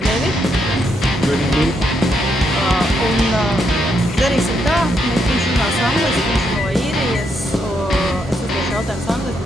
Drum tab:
CC |x---------------|----------------|x---------------|----------------|
HH |----o---o---o---|o---o---o---o---|----o---o---o---|o---o---o-------|
SD |----o-------o--o|----o-------o--o|----o-------o--o|----o-------o-o-|
BD |o----o----o----o|o-o--o--o--o-o--|o----o----o----o|o-o--o--o-------|

CC |----------------|----------------|
HH |o---o---o---o---|o---o---o---o---|
SD |----o------oo---|----o-------o---|
BD |o---------------|o---------------|